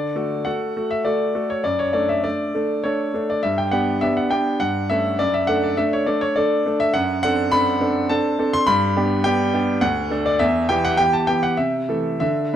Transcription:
grand piano
Already playing: D3 D5
0.15 A3 F#4 A4
0.45 A3 F#4 A4 F#5
0.76 A3 F#4 A4
0.91 E5
1.05 A3 F#4 A4 D5
1.35 A3 F#4 A4
1.50 C#5
1.64 F#2 D5
1.79 C#5
1.93 A3 D4 A4 D5
2.09 E5
2.24 A3 D4 A4 D5
2.55 A3 D4 A4
2.84 A3 D4 A4 C#5
3.14 A3 D4 A4
3.30 D5
3.43 G2 E5
3.58 G5
3.71 B3 D4 G4 F#5
4.01 B3 D4 G4 E5
4.17 F#5
4.31 B3 D4 G4 G5
4.60 G2 F#5
4.90 A3 C#4 A4 E5
5.19 F#2 D5
5.34 E5
5.47 A3 D4 A4 F#5
5.64 D5
5.77 A3 D4 A4 E5
5.93 C#5
6.06 A3 D4 A4 D5
6.21 C#5
6.36 A3 D4 A4 D5
6.66 A3 D4 A4
6.80 E5
6.94 F#2 F#5
7.23 C4 D4 A4 F#5
7.52 C4 D4 A4 B5
7.81 C4 D4 A4
8.09 C4 D4 A4 A5
8.39 C4 D4 A4
8.53 C6
8.67 G2 B5
8.96 B3 D4 G4
9.24 B3 D4 G4 G5
9.53 B3 D4 G4
9.81 D2 F#5
10.10 A3 D4 A4
10.26 D5
10.39 E2 E5
10.69 E3 B3 G4 G5
10.85 F#5
10.97 E3 B3 G4 G5
11.13 A5
11.27 E3 B3 G4 G5
11.43 F#5
11.57 C3 E5
11.89 E3 A3 A4
12.20 D3 E5

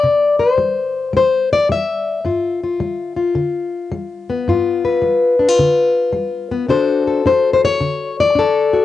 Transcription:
steel-string acoustic guitar
Already playing: D5
0.03 C3
0.39 C5
0.58 G3
1.13 G3 C5
1.53 D5
1.69 G3 E5
2.25 G2 F4
2.63 F4
2.80 G3
3.16 F4
3.35 D3
3.92 G3
4.30 B3
4.48 G2 F4
4.85 B4
5.02 G3
5.39 D4
5.49 F4
5.59 D3
6.13 G3
6.52 B3
6.69 D3 D4 F#4 A4 C5
7.07 A4
7.26 D4 C5
7.53 C5
7.65 C#5
7.81 D3
8.20 D5
8.35 D4 A4
8.73 F#4

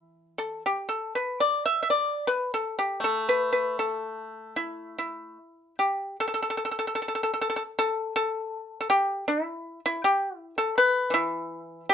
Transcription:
pipa
Already playing: E3
0.38 A4
0.66 G4
0.89 A4
1.15 B4
1.40 D5
1.66 E5
1.83 E5
1.90 D5
2.27 B4
2.54 A4
2.79 G4
3.00 A3 A4
3.29 B4
3.53 B4
3.79 A4
4.56 E4
4.98 E4
5.79 G4
6.20 A4
6.28 A4
6.34 A4
6.42 A4
6.50 A4
6.57 A4
6.65 A4
6.71 A4
6.79 A4
6.87 A4
6.95 A4
7.02 A4
7.08 A4
7.15 A4
7.23 A4
7.34 A4
7.41 A4
7.50 A4
7.56 A4
7.79 A4
8.16 A4
8.81 A4
8.90 G4
9.28 E4
9.86 E4
10.04 G4
10.38 E4
10.58 A4
10.78 B4
11.10 E3 E4
11.89 G4

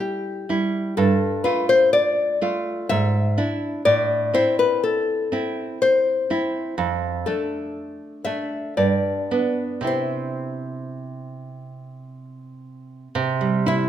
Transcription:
nylon-string guitar
Already playing: G3 E4
0.00 G4
0.49 G3 E4
0.97 G2 A4
1.44 A3 F4 B4
1.69 C5
1.93 D5
2.42 A3 F4
2.89 G#2 E5
3.38 D4 E4
3.85 A2 D5
4.34 C4 E4 C5
4.59 B4
4.84 A4
5.32 C4 E4
5.82 C5
6.30 C4 E4
6.78 F2
7.26 A3 D4 A4
8.25 A3 D4 E5
8.77 G2 D5
9.31 B3 D4
9.81 C3 C4 E4
9.87 C5
13.15 C3
13.41 G3
13.66 E4

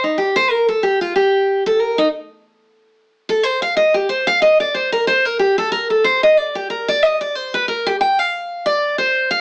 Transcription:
steel-string acoustic guitar
0.04 D#4
0.18 G4
0.36 C5
0.51 A#4
0.69 A4
0.83 G4
1.01 F4
1.16 G4
1.66 A4
1.80 A#4
1.98 D#4
3.29 A4
3.43 C5
3.62 F5
3.77 D#5
3.94 G4
4.09 C5
4.27 F5
4.42 D#5
4.60 D5
4.74 C5
4.92 A#4
5.07 C5
5.25 A#4
5.39 G4
5.58 A4
5.72 A#4
5.90 A4
6.04 C5
6.23 D#5
6.37 D5
6.55 G4
6.70 A#4
6.88 D5
7.03 D#5
7.21 D5
7.35 C5
7.54 B4
7.68 A#4
7.86 G4
8.01 G5
8.19 F5
8.66 D5
8.98 C5
9.31 F5

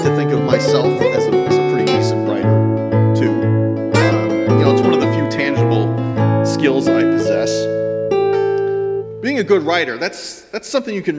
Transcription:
steel-string acoustic guitar
0.04 D3 A4
0.37 C4
0.51 D3 C5
0.68 A4
0.84 F#4
0.99 D3 C5
1.17 A4
1.32 C4 F#4
1.46 D3
1.50 F#4
1.79 A3
1.87 C4
1.93 A2 E4
2.26 C#4
2.43 A2
2.77 E4
2.92 A2 B4
3.26 C#4
3.42 A2
3.76 E4
3.92 A2 E4 C5
4.11 E4 C5
4.29 C#4 E4 C5
4.46 A2 B3 G4
4.65 B3 G4
4.83 B3 G4
5.00 A2 E4
5.38 C#4
5.56 A#2 C4
5.98 C4
6.16 A2 E3 C#4
6.87 E4
7.20 A4
7.25 C#5
8.11 G4
8.33 A4

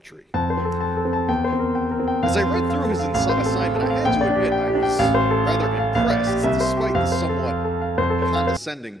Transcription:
grand piano
0.34 F2 A5
0.50 C5
0.57 C4
0.65 A4
0.81 A5
0.97 A4
1.05 C4
1.13 A5
1.28 E2 G5
1.44 C5
1.52 C4
1.59 A#4
1.75 G5
1.91 A#4
2.00 C4
2.08 G5
2.23 F2 F5
2.38 C5
2.46 C4
2.54 A4
2.70 F5
2.84 A4
2.91 C4
2.99 F5
3.14 A1 F5
3.29 C5
3.38 C4
3.46 A4
3.60 F5
3.76 A4
3.83 C4
3.90 F5
4.05 A#1 G5
4.21 D5
4.29 D4
4.36 G4
4.52 G5
4.68 G4
4.75 D4
4.83 G5
4.99 A1 F5
5.14 C5
5.31 A4
5.47 F5
5.62 A4
5.79 F5
5.95 A#1 F5
6.10 D5
6.27 G4
6.43 C2 E5
6.60 C5
6.77 G4
6.95 F2 F5
7.12 C5
7.29 A4
7.47 F5
7.64 A4
7.82 F5
7.98 F2 C5
8.10 A4
8.22 C5
8.35 F5
8.47 C5

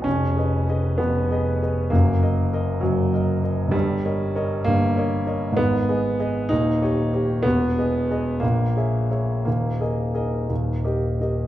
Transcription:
grand piano
0.02 F2 C#4
0.07 F1
0.37 G#4 B4 D#5
0.68 G#4 B4 D#5
0.98 F1 F2 B3
1.31 G#4 B4 D#5
1.62 G#4 B4 D#5
1.90 F#1 F#2 A#3
2.23 A#4 D#5
2.53 A#4 D#5
2.81 F#1 F#2 F#3
3.14 A#4 D#5
3.44 A#4 D#5
3.68 G1 G3
3.73 G2
4.05 A#4 C#5 D#5
4.35 A#4 C#5 D#5
4.64 G1 G2 A#3
4.97 A#4 C#5 D#5
5.27 A#4 C#5 D#5
5.52 G#2
5.57 G#1 B3
5.89 G#4 B4 D#5
6.19 G#4 B4 D#5
6.49 D#1 D#2 D#4
6.82 G4 C#5 D#5
7.14 G4 C#5 D#5
7.43 E1 E2 B3
7.78 G#4 B4 D#5
8.11 G#4 B4 D#5
8.40 A#1 A#2 A#3
8.77 G#4 C#5 E5
9.10 G#4 C#5 E5
9.45 D#1 D#2 A#3
9.80 G#4 A#4 D#5
10.14 G#4 A#4 D#5
10.49 D#1 D#2
10.85 G4 A#4 D#5
11.21 G4 A#4 D#5

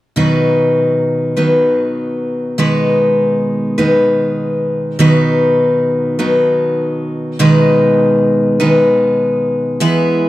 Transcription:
steel-string acoustic guitar
0.16 B2 D#3 F#3 B3 D#4 B4
1.37 B2 D#3 F#3 B3 D#4 B4
2.58 B2 D#3 G#3 B3 D#4 B4
3.78 B2 D#3 G#3 B3 D#4 B4
4.99 B2 D#3 F#3 B3 D#4 B4
6.19 B2 D#3 F#3 B3 D#4 B4
7.39 B2 D#3 G#3 B3 D#4 B4
8.60 B2 D#3 G#3 B3 D#4 B4
9.80 E3 G#3 B3 E4 B4

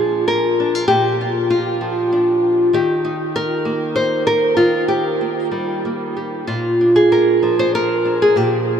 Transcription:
nylon-string guitar
Already playing: A#2 F3 D4 G#4
0.28 A#4
0.60 D4
0.75 F4
0.88 A#2 G4
1.21 F4
1.50 F4
1.81 F3
2.12 D4
2.73 D#3 G4
3.05 D#4
3.36 A#4
3.65 A#3
3.96 C5
4.27 A#4
4.57 D#3 F4
4.88 G4
5.21 A#3
5.51 G3
5.85 A#3
6.17 G4
6.47 A#2 F4
6.81 D4
6.96 G#4
7.12 A#4
7.43 F3
7.59 C5
7.75 A#4
8.05 D4
8.22 G#4
8.36 A#2 G4

